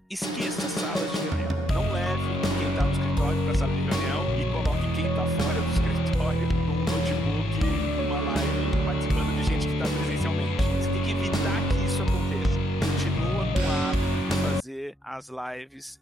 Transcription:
0.22 snare medium
0.40 snare medium
0.58 snare medium
0.77 snare medium
0.95 1.72 C#5 loud
0.95 snare medium
1.14 snare medium
1.32 mid tom medium
1.50 mid tom medium
1.69 2.35 F#1 medium
1.69 2.42 F#2 medium
1.69 2.07 C#3 medium
1.69 2.05 F#3 medium
1.69 4.66 A#3 medium
1.69 2.08 D#5 loud
1.69 kick loud
1.69 open hi-hat soft
1.73 4.67 C#4 medium
2.06 2.44 C#3 medium
2.06 2.44 F#3 medium
2.06 3.19 C#5 loud
2.43 2.77 F#1 medium
2.43 3.89 F#2 medium
2.43 3.55 C#3 medium
2.43 3.53 F#3 medium
2.43 snare loud
2.43 open hi-hat soft
2.80 3.13 F#1 medium
2.80 kick medium
3.17 3.50 F#1 medium
3.17 3.94 A#4 loud
3.17 kick medium
3.17 open hi-hat soft
3.54 3.87 F#1 medium
3.54 3.90 C#3 medium
3.54 3.91 F#3 medium
3.54 kick medium
3.91 4.25 F#1 medium
3.91 4.63 F#2 medium
3.91 4.29 C#3 medium
3.91 4.27 F#3 medium
3.91 4.67 C#5 loud
3.91 snare loud
3.91 open hi-hat soft
4.28 4.61 A#1 medium
4.28 4.64 C#3 medium
4.28 4.63 F#3 medium
4.65 5.31 E1 medium
4.65 5.38 E2 medium
4.65 5.03 B2 medium
4.65 5.01 E3 loud
4.65 7.62 G#3 medium
4.65 7.63 B3 medium
4.65 7.63 E4 medium
4.65 5.06 D#5 loud
4.65 kick loud
4.65 open hi-hat soft
5.02 5.39 B2 medium
5.02 5.39 E3 medium
5.02 6.15 C#5 loud
5.39 5.72 E1 medium
5.39 6.85 E2 medium
5.39 6.50 B2 medium
5.39 6.48 E3 medium
5.39 snare loud
5.39 open hi-hat soft
5.76 6.09 E1 medium
5.76 kick medium
6.13 6.46 E1 medium
6.13 6.91 B4 loud
6.13 kick medium
6.13 open hi-hat soft
6.49 6.84 E1 medium
6.49 6.86 B2 medium
6.49 6.87 E3 medium
6.49 kick medium
6.87 7.20 E1 medium
6.87 7.59 E2 medium
6.87 7.24 B2 medium
6.87 7.23 E3 medium
6.87 7.64 C#5 medium
6.87 snare loud
6.87 open hi-hat soft
7.06 snare soft
7.24 7.57 G#1 medium
7.24 7.60 B2 medium
7.24 7.59 E3 medium
7.61 8.28 D2 medium
7.61 8.34 D3 medium
7.61 10.59 F#3 medium
7.61 7.98 A3 medium
7.61 7.96 D4 loud
7.61 8.00 D5 loud
7.61 kick loud
7.61 open hi-hat soft
7.97 8.35 A3 medium
7.97 8.36 D4 medium
7.97 9.13 C#5 loud
8.35 8.69 D2 medium
8.35 9.82 D3 medium
8.35 9.47 A3 medium
8.35 9.46 D4 medium
8.35 snare loud
8.35 open hi-hat medium
8.73 9.06 D2 medium
8.73 kick medium
9.10 9.43 D2 medium
9.10 9.86 A4 medium
9.10 kick medium
9.10 open hi-hat soft
9.47 9.80 D2 medium
9.47 9.84 A3 medium
9.47 9.84 D4 medium
9.47 kick medium
9.84 10.17 D2 medium
9.84 10.56 D3 medium
9.84 10.22 A3 medium
9.84 10.20 D4 medium
9.84 10.60 B4 medium
9.84 snare loud
9.84 open hi-hat medium
10.20 10.54 F#2 medium
10.20 10.57 A3 medium
10.20 10.56 D4 medium
10.58 11.25 F#1 medium
10.58 11.31 F#2 medium
10.58 10.96 C#3 medium
10.58 10.94 F#3 medium
10.58 13.56 A#3 medium
10.58 13.56 C#4 medium
10.58 11.72 C#5 loud
10.58 kick loud
10.58 open hi-hat soft
10.95 11.32 C#3 medium
10.95 11.33 F#3 medium
11.32 11.66 F#1 medium
11.32 12.80 F#2 medium
11.32 12.45 C#3 medium
11.32 12.43 F#3 medium
11.32 snare loud
11.32 open hi-hat medium
11.71 12.04 F#1 medium
11.71 12.06 B4 medium
11.71 kick medium
12.06 12.41 F#1 medium
12.06 13.14 A#4 medium
12.06 kick medium
12.06 open hi-hat soft
12.44 12.78 F#1 medium
12.44 12.81 C#3 medium
12.44 12.82 F#3 medium
12.44 kick medium
12.81 13.14 F#1 medium
12.81 13.53 F#2 medium
12.81 13.18 C#3 medium
12.81 13.16 F#3 medium
12.81 snare loud
12.81 open hi-hat soft
13.17 13.51 A#1 medium
13.17 13.54 C#3 medium
13.17 13.53 F#3 medium
13.17 13.56 D#5 medium
13.54 13.82 F#1 medium
13.54 14.60 F#2 medium
13.54 14.60 C#3 medium
13.54 14.60 F#3 medium
13.54 14.60 A#3 medium
13.54 14.60 C#4 medium
13.54 14.30 C#5 loud
13.54 kick loud
13.54 crash loud
13.58 14.60 F#4 loud
13.93 14.19 F#1 medium
13.93 kick medium
13.93 open hi-hat medium
14.30 14.56 F#1 medium
14.30 14.60 C#5 medium
14.30 snare loud
14.30 open hi-hat medium

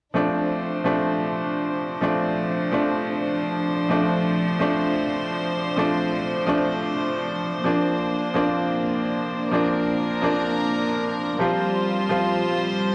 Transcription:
0.14 0.82 F3 medium
0.14 7.61 F3 medium
0.14 0.82 A3 medium
0.14 0.83 C4 medium
0.14 7.61 D4 medium
0.14 0.83 D4 medium
0.14 9.49 C5 medium
0.84 1.99 F3 medium
0.84 1.99 A3 medium
0.84 2.00 C4 medium
0.84 2.00 D4 medium
2.01 2.69 F3 medium
2.01 2.70 A3 medium
2.01 2.70 C4 medium
2.01 2.71 D4 medium
2.72 3.87 F3 medium
2.72 3.87 A3 medium
2.72 3.87 C4 medium
2.72 3.88 D4 medium
3.89 4.57 F3 medium
3.89 4.57 A3 medium
3.89 4.58 C4 medium
3.89 4.58 D4 medium
4.59 5.74 F3 medium
4.59 5.75 A3 medium
4.59 5.75 C4 medium
4.59 5.75 D4 medium
5.76 6.44 F3 medium
5.76 6.45 A3 medium
5.76 6.45 C4 medium
5.76 6.46 D4 medium
6.47 7.62 F3 medium
6.47 7.62 A3 medium
6.47 7.62 C4 medium
6.47 7.63 D4 medium
7.64 8.32 F3 medium
7.64 8.32 A#3 medium
7.64 11.36 A#3 medium
7.64 8.33 C4 medium
7.64 11.36 D4 medium
7.64 8.33 D4 medium
8.34 9.49 F3 medium
8.34 9.50 A#3 medium
8.34 9.50 C4 medium
8.34 9.50 D4 medium
9.51 10.19 F3 medium
9.51 10.20 A#3 medium
9.51 10.20 C4 medium
9.51 10.21 D4 medium
9.51 11.38 A#4 medium
10.22 11.37 F3 medium
10.22 11.37 A#3 medium
10.22 11.37 C4 medium
10.22 11.38 D4 medium
11.39 12.07 F3 medium
11.39 12.07 G3 medium
11.39 12.95 G3 medium
11.39 12.08 C4 medium
11.39 12.95 F4 medium
11.39 12.08 F4 medium
11.39 12.95 C5 medium
12.09 12.95 F3 medium
12.09 12.95 G3 medium
12.09 12.95 C4 medium
12.09 12.95 F4 medium

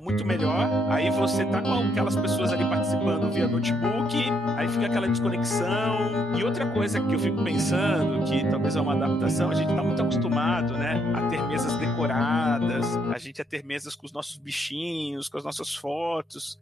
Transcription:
0.09 1.74 G#2 medium
0.30 0.39 A#3 medium
0.39 0.70 C4 soft
0.50 0.91 D#4 medium
0.71 1.12 C4 medium
0.92 2.16 D#4 medium
1.13 1.54 C4 medium
1.33 3.00 G3 medium
1.54 1.65 A#3 medium
1.65 1.95 C4 soft
1.76 3.42 G#2 medium
1.96 2.38 C4 medium
2.17 2.58 D#4 medium
2.39 2.49 A#3 medium
2.49 2.79 C4 soft
2.59 3.47 D#4 medium
2.80 3.21 C4 medium
3.01 3.46 G3 medium
3.22 3.32 A#3 medium
3.32 3.46 C4 soft
3.43 5.07 A#2 medium
3.63 4.04 D4 medium
3.84 4.26 G#4 medium
4.05 4.46 D4 medium
4.26 5.50 G#4 medium
4.47 4.87 D4 medium
4.68 6.33 A#3 medium
4.88 5.28 D4 medium
5.08 6.75 A#2 medium
5.29 5.70 D4 medium
5.51 5.92 G#4 medium
5.71 6.12 D4 medium
5.93 7.20 G#4 medium
6.13 6.53 D4 medium
6.34 6.80 A#3 medium
6.55 6.80 D4 medium
6.75 8.42 G#2 medium
6.96 7.37 C4 medium
7.17 8.00 G3 medium
7.37 7.48 A#3 medium
7.48 8.20 C4 soft
7.58 9.26 D#3 medium
7.80 9.46 D#4 medium
8.01 8.84 G3 medium
8.22 8.63 C4 soft
8.43 10.11 G#2 medium
8.64 9.04 C4 medium
8.85 9.68 G3 medium
9.05 9.90 C4 medium
9.27 10.15 D#3 medium
9.47 10.14 D#4 medium
9.69 10.15 G3 medium
9.91 10.15 C4 medium
10.11 11.78 A#2 medium
10.32 10.73 D4 medium
10.53 11.36 A#3 medium
10.74 11.57 D4 medium
10.95 12.61 F3 medium
11.16 12.82 G#4 medium
11.37 12.20 A#3 medium
11.58 11.69 C4 medium
11.69 11.99 D4 soft
11.79 13.15 A#2 medium
12.00 12.40 D4 medium
12.21 13.03 A#3 medium
12.41 13.15 D4 medium
12.62 13.15 F3 medium
12.83 13.15 G#4 medium
13.04 13.15 A#3 medium

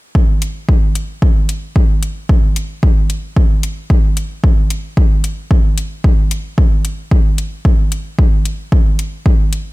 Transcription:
0.15 kick loud
0.42 closed hi-hat medium
0.69 kick loud
0.95 closed hi-hat medium
1.22 kick loud
1.49 closed hi-hat medium
1.76 kick loud
2.03 closed hi-hat medium
2.29 kick loud
2.56 closed hi-hat medium
2.83 kick loud
3.10 closed hi-hat medium
3.37 kick loud
3.63 closed hi-hat medium
3.90 kick loud
4.17 closed hi-hat medium
4.44 kick loud
4.70 closed hi-hat medium
4.97 kick loud
5.24 closed hi-hat medium
5.51 kick loud
5.78 closed hi-hat medium
6.04 kick loud
6.31 closed hi-hat medium
6.58 kick loud
6.85 closed hi-hat medium
7.11 kick loud
7.38 closed hi-hat medium
7.65 kick loud
7.92 closed hi-hat medium
8.19 kick loud
8.45 closed hi-hat medium
8.72 kick loud
8.99 closed hi-hat medium
9.26 kick loud
9.53 closed hi-hat medium

